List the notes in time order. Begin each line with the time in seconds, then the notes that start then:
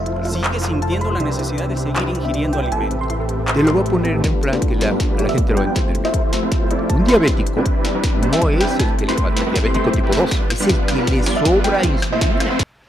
Already playing: F1 C3 F3 A3 E4 F4 A4 C5 E5 F5
0.06 E4, closed hi-hat
0.16 C5
0.25 F4, closed hi-hat
0.35 C5
0.44 clap, closed hi-hat
0.54 A3
0.63 E4, clap, closed hi-hat
0.73 C5
0.82 F4 A5, closed hi-hat
0.92 C5
1.01 C6, closed hi-hat
1.11 A3
1.20 C2 E3 D4 G4 B4 C5 E5, closed hi-hat
1.30 B4
1.39 E4, closed hi-hat
1.49 B4
1.58 closed hi-hat
1.68 B3
1.77 D4, closed hi-hat
1.87 B4
1.96 E4, clap, closed hi-hat
2.06 B4
2.15 closed hi-hat
2.25 B3 E5
2.34 D4, closed hi-hat
2.44 B4
2.53 E4 G5, closed hi-hat
2.63 B4 G5
2.72 A1 A3 C4 G4 A4 B4 E5 A5, closed hi-hat
2.82 A3
2.91 C4, closed hi-hat
3.01 A4 C6
3.10 E4 C6, closed hi-hat
3.20 A4
3.29 closed hi-hat
3.39 A3
3.48 C4, clap, closed hi-hat, swell
3.58 A4 C6
3.67 E4 C6, clap, closed hi-hat
3.77 B4
3.86 closed hi-hat
3.96 A3
4.05 B3, closed hi-hat
4.15 A3
4.23 F3 G3 A3 B3 D4 F4 G4 B4, kick, snare, closed hi-hat
4.43 closed hi-hat
4.52 G3 A3 B3 D4 F4 G4 B4, snare
4.62 kick, closed hi-hat
4.80 A3 D4 F4 G4 B4, snare, closed hi-hat
4.91 G3 B3 D4 F4 B4
5.00 kick, snare, closed hi-hat
5.09 A3 D4 F4 G4 B4
5.19 G3 B3 D4 F4 D5, closed hi-hat
5.28 A3 D4 F4 G4 B4 E5, snare
5.38 kick, closed hi-hat
5.47 G3 A3 B3 D4 F4 G4 B4 D5
5.57 G5, closed hi-hat
5.67 G5
5.75 F3 A3 C4 E4 F4 G4 A4 C5 E5, kick, snare, closed hi-hat
5.95 closed hi-hat
6.04 A3 C4 E4 F4 G4 C5 E5, snare
6.14 kick, closed hi-hat
6.32 A3 E4 F4 G4 C5, snare, closed hi-hat
6.43 A3 C4 E4 F4 C5
6.52 kick, snare, closed hi-hat
6.61 A3 E4 F4 G4 C5
6.71 A3 C4 E4 F4 D5, closed hi-hat
6.80 A3 E4 F4 G4 C5
6.90 A5, kick, closed hi-hat
6.99 A3 C4 E4 F4 G4 C5 D5
7.09 C6, snare, closed hi-hat
7.27 E3 G3 C4 D4 E4 G4 B4, kick, snare, closed hi-hat
7.47 closed hi-hat
7.56 G3 C4 D4 E4 G4 B4
7.66 kick, closed hi-hat
7.84 C4 D4 E4 G4 B4, snare, closed hi-hat
7.95 G3 C4 D4 E4 B4
8.04 kick, snare, closed hi-hat
8.13 C4 D4 E4 G4 B4
8.23 G3 C4 D4 E4 C5, closed hi-hat
8.32 C4 D4 E4 G4 B4 E5, snare
8.42 kick, closed hi-hat
8.51 G3 C4 D4 E4 G4 B4 C5
8.61 G5, snare, closed hi-hat
8.71 G5
8.79 G3 A3 C4 E4 G4 A4 B4 A5, kick, snare, closed hi-hat
8.99 closed hi-hat
9.08 A3 C4 E4 G4 B4 C6, snare
9.17 C6, kick, closed hi-hat
9.36 A3 C4 E4 G4 B4, snare, closed hi-hat
9.47 A3 C4 E4 G4 B4
9.56 kick, snare, closed hi-hat
9.65 A3 C4 E4 G4 B4 C6
9.74 A3 C4 E4 G4 C5 C6, closed hi-hat
9.83 A3 C4 E4 G4 C5
9.93 kick, closed hi-hat
10.03 A3 C4 E4 G4 B4
10.11 A3 C4 E4 G4 B4, snare, closed hi-hat
10.31 F3 G3 B3 F4 G4 D5, kick, snare, closed hi-hat, riser
10.41 B3
10.50 F4, snare, closed hi-hat, high woodblock
10.60 G3 B3 D4 F4 B4 D5
10.69 G4, kick, snare, closed hi-hat
10.79 D5
10.88 snare, closed hi-hat, high woodblock
10.98 G3 B3 D4 F4 B4
11.07 F4, kick, snare, closed hi-hat
11.17 D5
11.26 G3 B3 D4 F4 G4 D5, snare, closed hi-hat
11.36 D5 E5
11.45 kick, snare, closed hi-hat
11.55 G3 B3 D4 F4 B4
11.64 F4 G5, snare, closed hi-hat
11.74 D5 G5
11.83 A3 C4 E4 F4 A4 C5 E5, kick, snare, closed hi-hat
11.93 C5
12.02 snare, closed hi-hat, high woodblock
12.12 A3 C4 E4 F4 C5 E5
12.21 E4, kick, snare, closed hi-hat
12.31 C5
12.40 F4, snare, closed hi-hat, high woodblock
12.50 A3 C4 E4 F4 C5
12.59 kick, snare, closed hi-hat